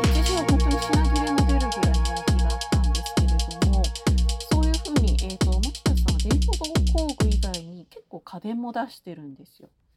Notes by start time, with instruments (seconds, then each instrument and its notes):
Already playing: synth drone A#2 F3, ambient pad A#4 F5 G#5 C#6
0.04 kick, snare, closed hi-hat
0.15 closed hi-hat
0.26 closed hi-hat, open hi-hat
0.37 closed hi-hat
0.49 kick, closed hi-hat
0.60 closed hi-hat
0.71 closed hi-hat
0.82 closed hi-hat
0.93 kick, closed hi-hat
1.05 closed hi-hat
1.16 closed hi-hat
1.27 closed hi-hat
1.38 kick, closed hi-hat
1.49 closed hi-hat
1.60 closed hi-hat
1.72 closed hi-hat
1.83 kick, closed hi-hat
1.94 closed hi-hat
2.05 closed hi-hat
2.17 closed hi-hat
2.28 kick, closed hi-hat
2.39 closed hi-hat
2.50 closed hi-hat
2.61 closed hi-hat
2.72 kick, closed hi-hat
2.84 closed hi-hat
2.95 closed hi-hat
3.06 closed hi-hat
3.17 kick, closed hi-hat
3.28 closed hi-hat
3.39 closed hi-hat
3.51 closed hi-hat
3.62 kick, closed hi-hat
3.73 closed hi-hat
3.84 closed hi-hat
3.96 closed hi-hat
4.07 kick, closed hi-hat
4.18 closed hi-hat
4.29 closed hi-hat
4.40 closed hi-hat
4.51 kick, closed hi-hat
4.63 closed hi-hat
4.74 closed hi-hat
4.85 closed hi-hat
4.96 kick, closed hi-hat
5.08 closed hi-hat
5.19 closed hi-hat
5.30 closed hi-hat
5.41 kick, closed hi-hat
5.52 closed hi-hat
5.63 closed hi-hat
5.75 closed hi-hat
5.86 kick, closed hi-hat
5.97 closed hi-hat
6.08 kick, closed hi-hat
6.20 closed hi-hat
6.31 kick, closed hi-hat
6.42 closed hi-hat
6.53 closed hi-hat
6.64 closed hi-hat
6.75 kick, closed hi-hat
6.87 closed hi-hat
6.98 closed hi-hat
7.09 closed hi-hat
7.20 kick, closed hi-hat
7.32 closed hi-hat
7.43 closed hi-hat
7.54 closed hi-hat